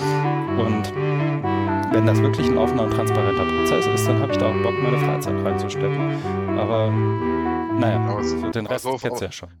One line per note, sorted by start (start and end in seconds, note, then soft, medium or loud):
0.01 0.45 D3 medium
0.01 0.25 D4 medium
0.01 0.14 G4 medium
0.24 0.49 E4 medium
0.24 0.38 F#4 medium
0.48 0.93 G2 medium
0.48 0.61 E4 medium
0.48 1.17 F#4 medium
0.72 0.85 F#4 medium
0.96 1.40 D3 medium
0.96 1.09 G4 medium
1.20 1.33 E4 medium
1.43 1.88 G2 medium
1.43 1.69 E4 medium
1.43 1.57 F#4 medium
1.67 1.93 D4 medium
1.67 1.80 E4 medium
1.91 2.36 A2 loud
1.91 2.04 E4 medium
1.91 2.38 E4 medium
2.15 2.28 G4 medium
2.38 2.83 E2 medium
2.38 2.51 G4 medium
2.38 4.31 G4 loud
2.62 2.75 F#4 medium
2.86 3.31 A2 medium
2.86 2.99 E4 medium
3.10 3.23 F#4 medium
3.34 3.79 E2 medium
3.34 3.47 G4 medium
3.58 3.71 E4 medium
3.82 4.27 A2 medium
3.82 3.95 F#4 medium
4.06 4.19 E4 medium
4.30 4.75 G2 medium
4.30 4.43 D4 medium
4.30 5.25 F#4 loud
4.53 4.67 G4 medium
4.77 5.23 D3 medium
4.77 4.91 G4 medium
5.02 5.15 F#4 medium
5.26 5.72 G2 medium
5.26 5.39 E4 medium
5.26 5.93 G4 medium
5.50 5.64 F#4 medium
5.75 6.21 D3 medium
5.75 5.89 G4 medium
5.99 6.13 E4 medium
6.24 6.69 G2 medium
6.24 6.37 F#4 medium
6.24 6.49 G4 medium
6.48 6.62 E4 medium
6.48 6.73 F#4 medium
6.72 7.18 A2 loud
6.72 8.52 E4 medium
6.72 6.86 E4 medium
6.97 7.10 G4 medium
7.21 7.67 E2 medium
7.21 7.35 G4 medium
7.45 7.59 F#4 medium
7.69 8.15 A2 medium
7.69 7.83 E4 medium
7.94 8.07 F#4 medium
8.18 8.52 E2 medium
8.18 8.32 G4 medium
8.43 8.52 E4 medium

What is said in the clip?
Und wenn das wirklich ein offener und transparenter Prozess ist, dann habe ich da auch Bock, meine Freizeit reinzustecken. Aber naja, aber so, so den Rest so, du ja schon.